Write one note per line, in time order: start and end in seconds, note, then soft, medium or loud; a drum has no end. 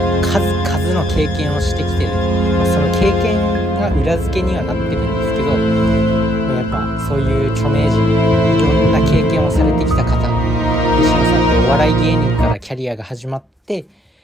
0.00 1.04 F1 medium
0.00 1.04 F2 medium
0.00 1.05 F2 soft
0.00 1.04 G#3 medium
0.00 1.04 C4 soft
0.00 1.05 F4 medium
0.00 1.04 G#4 soft
0.00 1.05 C5 medium
0.00 3.53 G#6 soft
0.00 3.52 A6 soft
0.00 impact medium
0.21 taiko medium
1.07 3.87 F1 medium
1.07 3.87 F2 medium
1.07 3.87 F2 soft
1.07 3.86 G#3 medium
1.07 3.87 C4 soft
1.07 3.87 F4 medium
1.07 3.87 G#4 soft
1.07 3.87 C5 medium
1.07 taiko medium
1.44 taiko low soft
1.61 taiko medium
1.97 taiko low soft
2.14 taiko medium
2.68 taiko low soft
3.03 taiko medium
3.55 5.63 G#6 soft
3.91 6.72 A1 medium
3.91 6.73 A1 medium
3.91 6.72 A2 soft
3.91 6.70 A3 medium
3.91 6.57 C4 medium
3.91 6.70 E4 medium
3.91 6.57 E4 medium
3.91 6.70 C5 medium
3.91 9.17 E6 soft
3.91 7.76 G6 soft
3.91 taiko medium
4.26 taiko low medium
4.44 taiko medium
4.65 9.18 F#6 soft
4.79 taiko low soft
4.97 taiko medium
5.50 taiko low soft
5.85 taiko medium
6.72 9.52 A1 medium
6.72 9.52 A2 medium
6.72 9.52 A3 medium
6.72 9.52 C4 medium
6.72 9.52 E4 medium
6.72 9.52 C5 medium
6.72 8.81 E6 medium
6.72 taiko medium
7.08 taiko low medium
7.26 taiko medium
7.61 taiko low soft
7.79 taiko medium
8.32 taiko low medium
8.67 taiko medium
8.85 taiko low-mid medium
9.02 taiko mid medium
9.20 taiko high medium
9.38 taiko low loud
9.55 12.37 A#1 medium
9.55 12.38 A#1 medium
9.55 12.37 A#2 medium
9.55 12.34 F3 medium
9.55 9.80 A#3 medium
9.55 9.80 D#4 medium
9.55 12.34 D#4 medium
9.55 12.34 A#4 medium
9.55 taiko loud
9.91 11.99 D#6 medium
9.91 taiko low medium
10.09 taiko medium
10.44 taiko low soft
10.61 taiko medium
10.98 11.22 A#3 medium
10.98 11.22 D#4 medium
11.15 taiko low soft
11.50 taiko medium
12.37 12.55 A#1 medium
12.37 12.55 A#2 medium
12.37 12.55 F3 loud
12.37 12.55 A#3 medium
12.37 12.55 D#4 loud
12.37 12.55 D#4 medium
12.37 12.55 A#4 loud
12.37 taiko medium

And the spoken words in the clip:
数々の経験をしてきてるもうその経験が裏付けにはなってるんですけど、まあ、やっぱそういう著名人いろんな経験をされてきた方西野さんってお笑い芸人からキャリアが始まって、